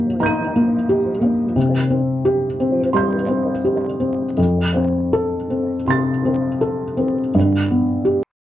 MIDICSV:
0, 0, Header, 1, 2, 480
1, 0, Start_track
1, 0, Tempo, 687285
1, 1089, Time_signature, 4, 2, 24, 8
1, 2543, Tempo, 748130
1, 3983, Tempo, 725514
1, 5535, End_track
2, 0, Start_track
2, 0, Title_t, "Felt piano"
2, 0, Program_c, 0, 0
2, 0, Control_c, 0, 64, 127
2, 0, Note_on_c, 0, 51, 38
2, 0, Note_on_c, 0, 58, 32
2, 0, Note_on_c, 0, 67, 49
2, 113, Note_off_c, 0, 51, 0
2, 141, Note_on_c, 0, 82, 30
2, 143, Note_on_c, 0, 63, 35
2, 161, Note_on_c, 0, 91, 30
2, 181, Note_on_c, 0, 99, 28
2, 285, Note_off_c, 0, 58, 0
2, 390, Note_on_c, 0, 58, 37
2, 523, Note_off_c, 0, 63, 0
2, 623, Note_off_c, 0, 67, 0
2, 623, Note_on_c, 0, 67, 41
2, 764, Note_off_c, 0, 58, 0
2, 847, Note_on_c, 0, 58, 35
2, 997, Note_off_c, 0, 67, 0
2, 1060, Note_off_c, 0, 82, 0
2, 1071, Note_off_c, 0, 91, 0
2, 1081, Note_off_c, 0, 99, 0
2, 1086, Note_off_c, 0, 58, 0
2, 1089, Note_on_c, 0, 48, 45
2, 1100, Control_c, 0, 64, 0
2, 1209, Control_c, 0, 64, 127
2, 1330, Note_on_c, 0, 60, 33
2, 1572, Note_on_c, 0, 67, 50
2, 1713, Note_off_c, 0, 60, 0
2, 1816, Note_on_c, 0, 60, 33
2, 1956, Note_off_c, 0, 67, 0
2, 2022, Note_off_c, 0, 48, 0
2, 2047, Note_on_c, 0, 84, 29
2, 2052, Note_on_c, 0, 55, 34
2, 2071, Note_on_c, 0, 91, 28
2, 2201, Note_off_c, 0, 60, 0
2, 2295, Note_on_c, 0, 60, 35
2, 2444, Note_off_c, 0, 55, 0
2, 2546, Note_on_c, 0, 67, 35
2, 2681, Note_off_c, 0, 60, 0
2, 2773, Note_on_c, 0, 60, 30
2, 2919, Note_off_c, 0, 67, 0
2, 2988, Note_off_c, 0, 84, 0
2, 2998, Note_off_c, 0, 91, 0
2, 3013, Note_off_c, 0, 60, 0
2, 3013, Note_on_c, 0, 41, 40
2, 3027, Control_c, 0, 64, 0
2, 3154, Control_c, 0, 64, 127
2, 3255, Note_on_c, 0, 60, 27
2, 3498, Note_on_c, 0, 69, 40
2, 3645, Note_off_c, 0, 60, 0
2, 3737, Note_on_c, 0, 60, 27
2, 3886, Note_off_c, 0, 69, 0
2, 3956, Note_off_c, 0, 41, 0
2, 3974, Note_on_c, 0, 48, 27
2, 3977, Note_on_c, 0, 84, 23
2, 3995, Note_on_c, 0, 93, 26
2, 4126, Note_off_c, 0, 60, 0
2, 4225, Note_on_c, 0, 60, 31
2, 4367, Note_off_c, 0, 48, 0
2, 4463, Note_on_c, 0, 69, 32
2, 4613, Note_off_c, 0, 60, 0
2, 4701, Note_on_c, 0, 60, 30
2, 4853, Note_off_c, 0, 69, 0
2, 4922, Note_off_c, 0, 84, 0
2, 4931, Note_off_c, 0, 93, 0
2, 4947, Note_off_c, 0, 60, 0
2, 4950, Note_on_c, 0, 43, 41
2, 4965, Control_c, 0, 64, 0
2, 5078, Control_c, 0, 64, 127
2, 5187, Note_on_c, 0, 59, 30
2, 5415, Note_on_c, 0, 67, 42
2, 5535, Note_off_c, 0, 43, 0
2, 5535, Note_off_c, 0, 59, 0
2, 5535, Note_off_c, 0, 67, 0
2, 5535, End_track
0, 0, End_of_file